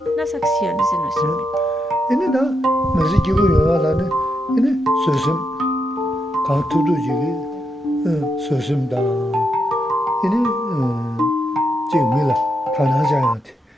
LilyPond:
\new Staff \with { instrumentName = "Celesta" } { \time 6/8 \key g \minor \tempo 4. = 54 << { r8 bes''8 c'''8 d'''4 bes''8 | r8 c'''8 d'''8 ees'''4 c'''8 | r8 c'''8 d'''8 ees'''4 c'''8 | a''4. r4. |
g''8 a''16 bes''16 d'''16 c'''16 bes''8 d'''4 | c'''8 bes''8 a''16 g''16 a''8 g''16 a''16 bes''16 c'''16 | } \\ { bes'8 <d'' g''>4 bes'8 <d'' g''>4 | c'8 <c'' g''>4 g'8 <c'' g''>4 | c'8 <a' a''>4 c'8 <a' a''>4 | d'8 <a' fis''>4 d'8 <a' fis''>4 |
g'8 g''8 bes'8 g''8 bes'8 g''8 | ees'8 g''8 c''8 ees''8 c''8 g''8 | } >> }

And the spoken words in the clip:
las acciones de nuestra mm. mente. Ene da mazi gibu yona la ne ene sözüm kan tudu jigi e, sözüm da. Ene e, jig mila tana jayant